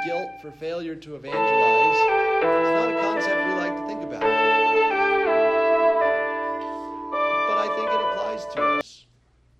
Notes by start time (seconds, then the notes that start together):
Already playing: D3 G5
1.27 B4
1.32 A2 A4 A5
1.89 A4
2.08 G4 G5
2.41 E3 E4 E5
2.98 E4
3.16 D4 D5
3.25 D4
3.30 D4
3.37 D4
3.45 D4
3.51 D4
3.58 D4
4.21 A2 A4 A5
4.29 A4
4.38 A4
4.44 A4
4.52 A4
4.58 A4
4.66 A4
4.74 A4
4.91 G4 G5
5.26 E4 E5
5.35 E4
5.45 E4
5.52 E4
5.60 E4
5.68 E4
5.74 E4
5.82 E4
6.01 D4 D5
7.12 D5 D6
7.68 D5
7.76 D5 D6
7.81 D5
7.87 B4 D5 B5
7.98 D5
8.04 D5
8.12 D5
8.57 D3 D5 D6
8.66 D5
8.73 D5